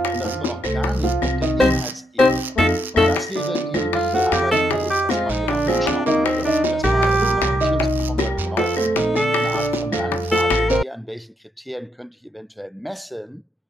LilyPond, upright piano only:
\new Staff \with { instrumentName = "Upright piano" } { \time 4/4 \key f \major \tempo 4 = 155 <f f' f''>8 <f f' f''>4 <a a' c''>4 <f f' f''>4 <ees ees' ees''>8 | <c' ees' g'>8 r4 <c' ees' g'>8 r8 <ees' f' a'>8 r8 <ees' f' a'>8 | \key f \mixolydian r8 <d d' d''>4 <f f' a'>4 <f f' a'>4 <ees ees' ees''>8 | <ees ees' ees''>4 <aes aes' c''>4 <d d' d''>8 <f f' aes'>4 <ees ees' ees''>8~ |
<ees ees' ees''>8 <ees ees' ees''>4 <g g' bes'>4 <g g' bes'>4 <ees ees' ees''>8 | <ees ees' ees''>4 <g g' bes'>4 <f f' f''>8 <a a' c''>4 <d d' d''>8~ | <d d' d''>8 <d d' d''>4 <f f' a'>4 <f f' a'>4 <c c' c''>8 | }